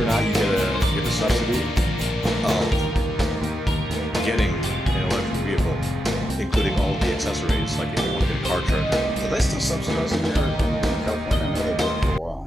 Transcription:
Already playing: G#4 A#4 D#5 G#5 C6
0.09 G#1 G#2 D#3 G#3 C4 D#4 G#4 A#4, closed hi-hat, shaker
0.33 G#1 G#2 D#3 G#3 C4 D#4 G#4 C5, snare, closed hi-hat, tambourine, shaker
0.57 C2 G#2 D#3 G#3 C4 D#4 G#4, closed hi-hat, shaker
0.74 C5
0.80 A#1 A#2 D3 F3 A#3 D4 A#4 D5 F5 D6, kick, closed hi-hat, shaker
1.05 A#1 A#2 D3 F3 A#3 D4 A#4, closed hi-hat, shaker
1.17 snare, shaker
1.28 A#1 A#2 D3 F3 A#3 D4 A#4, kick, snare, closed hi-hat, tambourine, shaker
1.52 D#2 A#2 D3 F3 A#3 D4 A#4, closed hi-hat, shaker
1.65 shaker
1.76 A#1 A#2 D3 F3 A#3 D4 A#4, kick, closed hi-hat, shaker
1.99 A#1 A#2 D3 F3 A#3 D4 A#4, closed hi-hat, shaker
2.23 A#1 A#2 D3 F3 A#3 D4 A#4, snare, shaker
2.47 D2 A#2 D3 F3 A#3 D4 A#4, snare, shaker
2.61 snare
2.70 D#2 D#3 A#3 D#4 G4 A#4, kick, closed hi-hat
2.96 D#2, kick, closed hi-hat
3.19 D#2, kick, snare, closed hi-hat, tambourine
3.42 D#2 D#3 A#3 D#4 G4, closed hi-hat
3.67 D#2 A#4, kick, closed hi-hat
3.90 D#2, snare, closed hi-hat
4.14 D#2 F4, snare, closed hi-hat, tambourine
4.37 F1 F2 C3 F3 G#3 C4 F4 G#4, kick, closed hi-hat
4.62 F1 G4, closed hi-hat
4.86 F1 G#4, kick, closed hi-hat
5.09 F1 F2 C3 F3 G#3 C4 F4, snare, closed hi-hat, tambourine
5.33 F1, closed hi-hat
5.58 F1, kick, closed hi-hat
5.80 F1, closed hi-hat
6.05 G#1, snare, closed hi-hat, tambourine
6.29 C2, closed hi-hat
6.52 D2 D3 A3 D4 F4 A4, kick, closed hi-hat
6.77 D2, kick, closed hi-hat
7.01 D2, kick, snare, closed hi-hat, tambourine
7.23 D2 A3 D4 F4, closed hi-hat
7.28 D3
7.49 D2 A4, kick, closed hi-hat
7.72 D2, closed hi-hat
7.96 B1 G4, snare, closed hi-hat, tambourine
8.20 C2 C3 D#3 G3 C4 G4, kick, closed hi-hat
8.45 C2 C5, closed hi-hat
8.68 C2 D#5, kick, closed hi-hat
8.92 C2 C3 D#3 G3 C4 G4, snare, closed hi-hat, tambourine
9.16 C2, closed hi-hat
9.39 C2, kick, closed hi-hat
9.63 C2, closed hi-hat
9.87 D#2, snare
10.11 F2, snare
10.24 snare
10.34 D#2 D#3 A#3 D#4 G4 A#4 D#5 G5 D#6, kick, closed hi-hat
10.59 D#2, kick, closed hi-hat
10.83 D#2, kick, snare, closed hi-hat, tambourine
11.06 D#2 D#3 A#3 D#4 G4, closed hi-hat
11.31 D#2 D#5, kick, closed hi-hat
11.54 D#2, snare, closed hi-hat
11.78 D#2 C5, snare, closed hi-hat, tambourine
12.02 F1 F2 C3 F3 G#3 C4 F4 C5 F5 G#5, kick, closed hi-hat

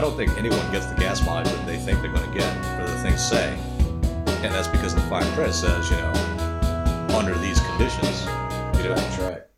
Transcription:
Already playing: B1
0.04 D#3, closed hi-hat
0.27 C#4 B4, kick, closed hi-hat
0.38 B1
0.49 B1 F#4, snare, closed hi-hat
0.73 B1 C#4, closed hi-hat
0.97 B1 B3 C#5, kick, closed hi-hat
1.21 B2 F#4, kick, closed hi-hat
1.44 B1 C#4, snare, closed hi-hat
1.67 B1 B3, open hi-hat
1.91 B1 D#3 B4, kick, closed hi-hat
2.15 C#4, kick, closed hi-hat
2.27 B1
2.38 B1 F#4, snare, closed hi-hat
2.62 B1 C#4, closed hi-hat
2.86 B1 B3, closed hi-hat
3.09 B2 F#4, kick, closed hi-hat
3.32 B1 C#4, snare, closed hi-hat
3.56 B1 B3, open hi-hat
3.79 E2 E3, kick, closed hi-hat
4.03 E4, kick, closed hi-hat
4.15 E2
4.26 E2 G#4 A#4, snare, closed hi-hat
4.49 E2 E4 G#4, closed hi-hat
4.73 E2 B3, kick, closed hi-hat
4.95 E3 G#4 A#4, kick, closed hi-hat
5.20 E2 E4 C#5, snare, closed hi-hat
5.43 E2 B3, open hi-hat
5.65 E2 E3 B4, kick, closed hi-hat
5.91 E4, kick, closed hi-hat
6.03 E2
6.14 E2 G#4, snare, closed hi-hat
6.37 E2 E4, closed hi-hat
6.62 E2 B3, kick, closed hi-hat
6.85 E3 G#4, kick, closed hi-hat
7.09 E2 E4, snare, closed hi-hat
7.31 E2 B3 C#5, open hi-hat
7.56 B1 F#3 A#4, kick, crash
7.79 D#4 A#4, kick, closed hi-hat
7.92 B1
8.02 B1 C#4, snare, closed hi-hat
8.26 B1 G#4 A#4, closed hi-hat
8.50 B1 D#4, closed hi-hat
8.73 B2 C#4 A#4, kick, closed hi-hat
8.96 B1 G#4, snare, closed hi-hat
9.08 A#4
9.19 B1 C#4 G#4, closed hi-hat

